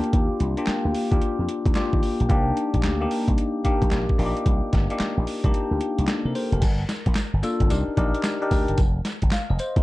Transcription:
0.00 0.57 A#3 medium
0.00 0.58 D4 medium
0.00 0.58 F4 medium
0.00 0.59 G4 loud
0.00 closed hi-hat soft
0.13 0.27 D#2 loud
0.13 kick loud
0.13 closed hi-hat medium
0.40 0.54 C2 loud
0.40 closed hi-hat medium
0.57 0.88 A#3 medium
0.57 0.89 D4 medium
0.57 0.89 F4 medium
0.57 0.89 G4 medium
0.57 closed hi-hat medium
0.67 muted slap bass stroke soft
0.67 snare loud
0.67 clap medium
0.67 closed hi-hat medium
0.85 0.92 D2 medium
0.94 open hi-hat medium
1.11 1.19 D#2 medium
1.11 1.48 A#3 medium
1.11 1.48 D4 medium
1.11 1.49 F4 medium
1.11 1.49 G4 medium
1.11 kick loud
1.11 closed hi-hat medium
1.22 closed hi-hat medium
1.39 1.47 F2 medium
1.49 closed hi-hat medium
1.66 1.73 D#2 medium
1.66 kick loud
1.66 closed hi-hat medium
1.75 2.09 A#3 loud
1.75 2.09 D4 medium
1.75 2.10 F4 medium
1.75 2.10 G4 loud
1.75 snare loud
1.75 clap medium
1.75 closed hi-hat medium
1.93 2.01 D#3 medium
1.93 kick medium
2.03 open hi-hat medium
2.20 2.28 A#1 loud
2.20 closed hi-hat soft
2.29 2.51 C2 loud
2.29 2.74 A#3 loud
2.29 2.74 D4 medium
2.29 2.74 D#4 medium
2.29 2.74 G4 loud
2.29 kick loud
2.29 closed hi-hat medium
2.57 closed hi-hat medium
2.74 2.82 A#1 loud
2.74 kick medium
2.74 closed hi-hat medium
2.83 3.05 D2 medium
2.83 snare loud
2.83 clap medium
2.83 closed hi-hat medium
3.00 3.37 A#3 medium
3.00 3.38 D4 medium
3.00 3.38 D#4 medium
3.00 3.38 G4 medium
3.11 open hi-hat medium
3.28 3.36 C2 medium
3.28 kick loud
3.28 closed hi-hat medium
3.38 closed hi-hat medium
3.64 3.98 A#3 medium
3.64 3.99 D4 medium
3.64 3.99 D#4 medium
3.64 3.99 G4 loud
3.64 muted slap bass stroke medium
3.64 kick medium
3.64 closed hi-hat medium
3.82 3.90 A#1 loud
3.82 kick loud
3.82 closed hi-hat medium
3.91 4.05 A#1 medium
3.91 snare loud
3.91 clap medium
3.91 closed hi-hat medium
4.09 kick medium
4.19 4.32 A#1 medium
4.19 4.63 A#3 medium
4.19 4.63 D4 medium
4.19 4.63 D#4 medium
4.19 4.28 F4 medium
4.19 open hi-hat medium
4.26 4.67 G4 medium
4.37 closed hi-hat soft
4.46 4.60 C2 loud
4.46 kick loud
4.46 closed hi-hat medium
4.73 4.87 G1 loud
4.73 kick loud
4.73 snare medium
4.73 closed hi-hat medium
4.90 5.21 A#3 medium
4.90 5.21 D4 medium
4.90 5.21 D#4 medium
4.90 5.22 G4 medium
4.90 closed hi-hat medium
4.99 muted slap bass stroke soft
4.99 snare loud
4.99 clap medium
4.99 closed hi-hat medium
5.17 5.25 A#1 medium
5.27 open hi-hat medium
5.44 5.52 C2 medium
5.44 5.81 A#3 medium
5.44 5.81 D4 medium
5.44 5.81 D#4 medium
5.44 5.82 G4 medium
5.44 kick loud
5.44 closed hi-hat medium
5.54 closed hi-hat medium
5.71 5.79 D2 medium
5.81 closed hi-hat medium
5.98 6.06 C2 medium
5.98 closed hi-hat medium
6.07 6.25 A4 medium
6.07 snare loud
6.07 clap medium
6.07 closed hi-hat medium
6.25 6.33 C3 loud
6.25 6.35 A#4 medium
6.35 6.52 C5 medium
6.35 open hi-hat medium
6.52 6.60 F1 medium
6.52 6.78 A#4 medium
6.52 closed hi-hat medium
6.62 6.83 G1 loud
6.62 kick loud
6.62 closed hi-hat medium
6.62 crash medium
6.62 tambourine medium
6.89 snare medium
6.89 closed hi-hat medium
6.89 tambourine medium
7.06 7.14 A#1 loud
7.06 kick medium
7.06 closed hi-hat medium
7.15 snare loud
7.15 clap medium
7.15 closed hi-hat medium
7.15 tambourine loud
7.33 7.41 G1 medium
7.43 7.62 A#3 loud
7.43 7.62 D4 loud
7.43 7.63 F4 medium
7.43 7.63 A4 loud
7.43 closed hi-hat medium
7.43 tambourine medium
7.60 7.68 G1 medium
7.60 kick loud
7.60 closed hi-hat medium
7.70 7.84 C2 loud
7.70 7.89 D4 medium
7.70 7.89 D#4 medium
7.70 7.90 G4 medium
7.70 7.90 A#4 medium
7.70 closed hi-hat medium
7.70 tambourine medium
7.88 muted slap bass stroke soft
7.97 8.11 A#1 loud
7.97 8.22 D4 medium
7.97 8.22 D#4 medium
7.97 8.22 G4 medium
7.97 8.23 A#4 loud
7.97 kick medium
7.97 closed hi-hat medium
8.14 closed hi-hat medium
8.23 snare loud
8.23 clap medium
8.23 closed hi-hat medium
8.23 tambourine loud
8.42 8.78 D4 loud
8.42 8.78 D#4 medium
8.42 8.78 G4 medium
8.42 8.79 A#4 loud
8.51 8.65 D2 loud
8.51 kick medium
8.51 open hi-hat medium
8.51 tambourine medium
8.68 8.76 G1 medium
8.68 closed hi-hat medium
8.78 8.99 F1 loud
8.78 kick loud
8.78 closed hi-hat medium
8.78 tambourine medium
9.05 snare medium
9.05 closed hi-hat medium
9.05 tambourine medium
9.22 9.30 G1 medium
9.22 kick loud
9.22 closed hi-hat medium
9.31 9.49 F5 medium
9.31 snare loud
9.31 clap medium
9.31 closed hi-hat medium
9.31 tambourine medium
9.50 9.57 F1 loud
9.50 9.59 D#5 medium
9.59 9.76 C5 medium
9.59 closed hi-hat medium
9.59 tambourine medium
9.76 9.82 D#2 medium
9.76 9.82 A#4 medium
9.76 kick loud
9.76 closed hi-hat medium

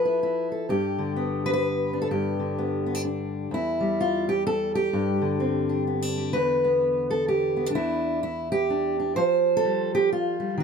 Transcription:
0.00 0.67 F3 medium
0.00 0.51 B4 loud
0.05 0.22 E4 soft
0.23 0.68 E4 soft
0.52 0.69 A4 soft
0.69 2.08 G2 medium
0.69 1.45 G4 medium
0.99 2.38 D3 medium
1.16 2.58 B3 soft
1.46 1.52 B4 loud
1.53 2.01 B4 loud
1.93 2.09 D4 medium
2.02 2.11 A4 medium
2.11 3.50 G2 medium
2.11 3.52 G4 medium
2.39 3.52 D3 medium
2.58 2.85 B3 soft
2.86 2.95 B3 soft
2.95 3.04 D4 soft
3.05 3.50 D4 soft
3.51 4.93 E2 medium
3.51 4.28 E4 medium
3.80 5.21 G3 medium
4.01 4.29 F4 loud
4.29 4.46 G4 loud
4.47 4.75 A4 loud
4.75 6.16 G4 medium
4.93 6.32 G2 medium
5.22 7.75 D3 medium
5.40 6.32 C4 soft
5.69 5.87 D4 medium
5.87 6.02 B3 soft
6.02 6.35 D4 soft
6.17 6.33 G4 soft
6.33 7.74 E2 medium
6.33 7.10 B4 loud
6.64 7.55 B3 soft
7.10 7.28 A4 medium
7.28 7.75 G4 medium
7.57 7.66 B3 soft
7.66 7.69 D4 soft
7.66 8.22 D4 medium
7.75 9.16 E2 medium
7.75 8.22 E4 loud
8.23 8.51 E4 medium
8.52 9.16 G4 loud
8.70 8.98 D4 soft
9.00 9.15 D4 soft
9.16 10.56 F3 medium
9.16 10.01 C5 loud
9.57 9.94 A4 loud
9.65 10.39 G3 soft
9.95 10.12 G4 loud
10.13 10.59 F4 medium
10.40 10.58 G3 soft
10.58 10.63 D#3 medium
10.58 10.63 F#4 medium

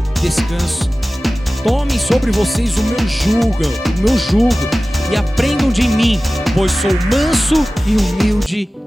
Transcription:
0.00 0.77 D#3 medium
0.00 0.77 D#4 medium
0.00 0.77 G4 medium
0.00 0.77 A#4 medium
0.05 closed hi-hat soft
0.16 0.32 D#2 medium
0.16 kick medium
0.16 open hi-hat loud
0.16 shaker medium
0.27 closed hi-hat soft
0.27 shaker soft
0.38 kick loud
0.38 snare loud
0.38 closed hi-hat medium
0.38 shaker soft
0.49 closed hi-hat medium
0.49 shaker soft
0.59 0.76 D#2 medium
0.59 open hi-hat loud
0.59 shaker medium
0.70 closed hi-hat medium
0.70 shaker soft
0.81 4.25 C3 medium
0.81 7.73 C4 medium
0.81 4.25 E4 medium
0.81 7.73 D5 medium
0.81 kick loud
0.81 closed hi-hat medium
0.81 shaker soft
0.92 closed hi-hat soft
1.03 1.19 C2 loud
1.03 open hi-hat loud
1.03 shaker medium
1.14 closed hi-hat soft
1.14 shaker soft
1.25 kick loud
1.25 snare loud
1.25 closed hi-hat medium
1.25 shaker soft
1.35 closed hi-hat soft
1.35 shaker soft
1.46 1.63 C2 loud
1.46 open hi-hat loud
1.46 shaker medium
1.57 closed hi-hat medium
1.57 shaker soft
1.68 kick loud
1.68 closed hi-hat medium
1.68 shaker soft
1.79 closed hi-hat medium
1.90 2.06 C2 medium
1.90 open hi-hat loud
1.90 shaker medium
2.01 closed hi-hat medium
2.01 shaker soft
2.12 kick loud
2.12 snare loud
2.12 closed hi-hat medium
2.12 shaker soft
2.22 closed hi-hat medium
2.22 shaker soft
2.33 2.50 C2 medium
2.33 open hi-hat loud
2.33 shaker medium
2.44 closed hi-hat medium
2.44 shaker soft
2.55 kick loud
2.55 closed hi-hat medium
2.55 shaker soft
2.66 open hi-hat medium
2.66 shaker soft
2.77 2.93 C2 loud
2.77 open hi-hat loud
2.77 shaker medium
2.88 closed hi-hat medium
2.88 shaker soft
2.98 kick loud
2.98 snare loud
2.98 closed hi-hat medium
2.98 shaker soft
3.09 closed hi-hat medium
3.09 shaker soft
3.20 3.37 C2 loud
3.20 open hi-hat loud
3.20 shaker medium
3.31 closed hi-hat medium
3.31 shaker soft
3.42 kick loud
3.42 closed hi-hat medium
3.42 shaker soft
3.53 closed hi-hat medium
3.64 3.80 C2 medium
3.64 open hi-hat loud
3.64 shaker medium
3.75 closed hi-hat medium
3.75 shaker soft
3.85 kick loud
3.85 snare loud
3.85 closed hi-hat medium
3.85 shaker soft
3.96 closed hi-hat medium
3.96 shaker soft
4.07 4.24 C2 medium
4.07 open hi-hat loud
4.07 shaker medium
4.18 closed hi-hat medium
4.18 shaker soft
4.29 7.73 D3 medium
4.29 7.73 F#4 medium
4.29 kick loud
4.29 closed hi-hat medium
4.29 shaker soft
4.40 closed hi-hat medium
4.51 4.67 D2 loud
4.51 open hi-hat loud
4.51 shaker medium
4.62 closed hi-hat medium
4.62 shaker soft
4.72 kick loud
4.72 snare loud
4.72 closed hi-hat medium
4.72 shaker soft
4.83 closed hi-hat medium
4.83 shaker soft
4.94 5.11 D2 loud
4.94 open hi-hat loud
4.94 shaker medium
5.05 closed hi-hat medium
5.05 shaker soft
5.16 kick loud
5.16 closed hi-hat medium
5.16 shaker soft
5.27 closed hi-hat medium
5.38 5.54 D2 medium
5.38 open hi-hat loud
5.38 shaker medium
5.48 closed hi-hat medium
5.48 shaker soft
5.59 kick loud
5.59 snare loud
5.59 closed hi-hat medium
5.59 shaker soft
5.70 closed hi-hat medium
5.70 shaker soft
5.81 5.98 D2 medium
5.81 open hi-hat loud
5.81 shaker medium
5.92 closed hi-hat medium
5.92 shaker soft
6.03 kick loud
6.03 closed hi-hat medium
6.03 noise sweep medium
6.03 shaker soft
6.14 open hi-hat medium
6.14 shaker soft
6.25 6.41 D2 loud
6.25 open hi-hat loud
6.25 shaker medium
6.35 closed hi-hat medium
6.35 shaker soft
6.46 kick loud
6.46 snare loud
6.46 closed hi-hat medium
6.46 shaker soft
6.57 closed hi-hat medium
6.57 shaker soft
6.68 6.85 D2 loud
6.68 open hi-hat loud
6.68 shaker medium
6.79 closed hi-hat medium
6.79 shaker soft
6.90 kick loud
6.90 closed hi-hat medium
6.90 shaker soft
7.01 closed hi-hat medium
7.01 shaker soft
7.12 7.28 D2 medium
7.12 kick medium
7.12 open hi-hat loud
7.12 shaker medium
7.22 closed hi-hat medium
7.22 shaker soft
7.33 kick loud
7.33 snare loud
7.33 closed hi-hat medium
7.33 shaker soft
7.44 closed hi-hat medium
7.44 shaker soft
7.55 7.71 D1 medium
7.55 open hi-hat loud
7.55 shaker medium
7.66 closed hi-hat medium
7.66 shaker soft
7.77 8.46 G3 medium
7.77 8.46 D4 medium
7.77 8.46 A4 medium
7.77 8.46 A#4 medium
7.77 kick loud
7.77 closed hi-hat medium
7.77 crash medium
7.77 shaker soft
7.88 closed hi-hat medium
7.98 8.15 G1 loud
7.98 open hi-hat loud
7.98 shaker medium
8.09 closed hi-hat medium
8.09 shaker soft
8.20 kick loud
8.20 snare loud
8.20 closed hi-hat medium
8.20 shaker soft
8.31 closed hi-hat medium
8.31 shaker soft
8.42 8.46 G1 loud
8.42 open hi-hat loud
8.42 shaker medium

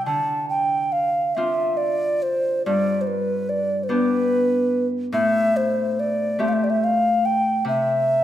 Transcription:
0.00 0.11 C3 medium
0.00 0.11 G3 soft
0.00 0.90 E4 soft
0.00 1.10 G4 soft
0.00 1.05 D5 soft
0.00 1.15 E5 medium
0.00 1.19 G5 soft
0.06 2.70 D3 soft
0.06 0.46 A5 medium
0.49 0.94 G5 medium
0.92 1.36 F5 medium
1.35 3.95 C4 soft
1.35 3.89 D4 soft
1.35 3.90 F4 soft
1.35 1.78 E5 medium
1.77 2.24 D5 medium
2.22 2.65 C5 medium
2.66 5.18 G2 medium
2.66 3.03 D5 medium
3.01 3.09 C5 medium
3.07 3.51 B4 medium
3.49 3.85 D5 medium
3.83 3.90 C5 medium
3.88 6.45 B3 soft
3.88 6.70 D4 soft
3.88 6.25 G4 medium
3.88 4.87 B4 medium
5.12 7.70 A2 medium
5.12 5.58 E5 loud
5.56 6.01 C5 medium
5.99 6.42 D5 medium
6.39 8.23 A3 soft
6.39 8.23 C4 soft
6.39 8.23 G4 medium
6.39 6.50 E5 medium
6.48 6.54 F5 medium
6.53 6.65 E5 medium
6.64 6.71 D5 medium
6.70 6.85 E5 medium
6.84 7.27 F5 medium
7.25 7.66 G5 medium
7.65 8.23 C3 medium
7.65 8.23 E5 medium

